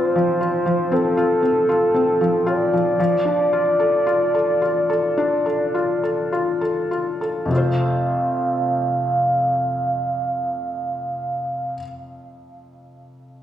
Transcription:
Already playing: F3 C4 F4 C5
0.16 F3
0.41 F4
0.66 F3
0.92 C4 A4
1.17 F4
1.43 C4
1.69 F4
1.94 C4
2.21 F3
2.47 F4 D5
2.73 F3
3.00 F3
3.25 D4
3.53 F4
3.80 A4
4.07 F4
4.35 A4
4.62 F4
4.90 A4
5.18 D4
5.46 A4
5.74 F4
6.03 A4
6.33 F4
6.61 A4
6.91 F4
7.21 A4
7.45 F2 C3
7.50 A3 C4 F5
7.55 F4 C5

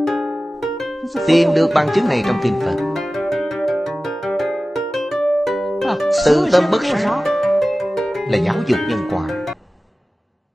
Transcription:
0.07 F3 G#4
0.62 A#4
0.80 C5
1.16 G3 A#4
1.71 G#3
1.87 G3 G#4
2.05 F3
2.24 D#3 G4
2.42 C3
2.60 D3
2.78 D#3
2.96 F3 F4
3.14 G3
3.32 G#3 D#4
3.51 G3
3.68 F3
3.86 D#3
4.04 F3 A#4
4.23 G3
4.39 F3 G#4
4.76 A#4
4.94 C5
5.11 D5
5.47 G3 B4
5.81 C5
6.00 D5
6.18 F5
6.54 D#3 D#5
6.72 F3
6.89 G3
7.07 D#3
7.25 F3 D5
7.43 G3
7.62 G#3 C5
7.80 G3
7.97 F3 A#4
8.14 G3 G#4
8.35 G#3
8.53 A#3
8.72 G#3 D#4
8.91 F#3
9.10 D#3
9.29 F3
9.47 F#3 F4

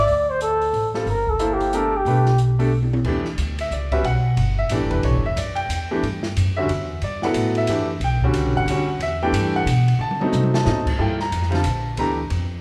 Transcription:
Already playing: D5
0.08 D2, open hi-hat
0.30 C5
0.41 A4, closed hi-hat
0.62 open hi-hat
0.73 A1, open hi-hat
0.94 G3 C4 F4 A4, snare
1.06 G1 A#4, open hi-hat
1.27 A4, kick
1.39 A#3 E4 A4 C5, closed hi-hat
1.54 G4
1.61 open hi-hat
1.73 A3 D4 G4 A4 A#4, closed hi-hat
1.97 G4
2.05 B1 A3 D4 G4 B4, open hi-hat
2.26 snare
2.38 closed hi-hat
2.59 A3 D4 G4 A4, open hi-hat
2.83 high tom
2.93 high tom
3.04 E2 E3 A3 D4 G4, kick, crash
3.25 snare
3.38 D2, hi-hat pedal, ride
3.58 E5, ride
3.71 C#2 D5, hi-hat pedal
3.92 G3 C#4 F#4 B4 E5, kick, ride
4.03 B1 F#5, ride
4.37 G1, ride
4.59 E5
4.69 A1 E3 A3 D4 G4 D5, hi-hat pedal, ride
4.81 G1
4.90 E1 B4, kick, ride
5.03 B1 C#5, ride
5.14 G1
5.25 E1 E5
5.36 F#2 D5, hi-hat pedal, ride
5.55 G5, ride
5.69 E2, hi-hat pedal, ride
5.91 E3 A3 D4 G4
6.02 G2, ride
6.23 snare
6.37 F#2, hi-hat pedal, ride
6.57 D3 G3 C#4 F#4 E5
6.69 E2, ride
7.02 G2 D5, ride
7.22 F#3 B3 E4 A4 F#5, snare
7.34 A2, hi-hat pedal, ride
7.55 E5, ride
7.67 F#2 E3 A3 D4 G4, hi-hat pedal, ride
8.00 B1, ride
8.04 G5
8.21 D3 G3 C#4 F#4, kick
8.33 C#2, hi-hat pedal, ride
8.45 B1
8.56 G1 F#5
8.66 D2 D3, hi-hat pedal, ride
8.70 G3 C#4 F#4
8.99 E2 E5, ride
9.22 E3 A3 D4 G4 G5
9.32 G2, hi-hat pedal, ride
9.56 F#5
9.66 B2, hi-hat pedal, ride
9.88 ride
9.99 D3 A5
10.11 mid tom
10.20 F#3 A3 C4 D#4, mid tom
10.32 C3, hi-hat pedal, mid tom
10.43 mid tom
10.54 A5, snare
10.65 A2 F#3 A3 C4 D#4, snare
10.86 kick, crash
10.98 G2 F3 A#3 E4 A4 G5
11.20 A#5, snare
11.32 F2, hi-hat pedal, ride
11.42 snare
11.50 D3 G3 C4 F4, ride
11.54 A5, snare
11.64 A#1, hi-hat pedal, ride
11.97 D2 E3 A3 D4 G4 A#5, ride
12.30 F2, ride

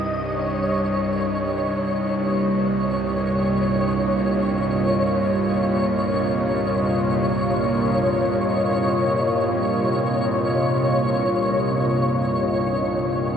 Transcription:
Already playing: C2 G2 D#4 G4 D#5
0.00 C3 C#5
1.13 A#3
1.68 F4

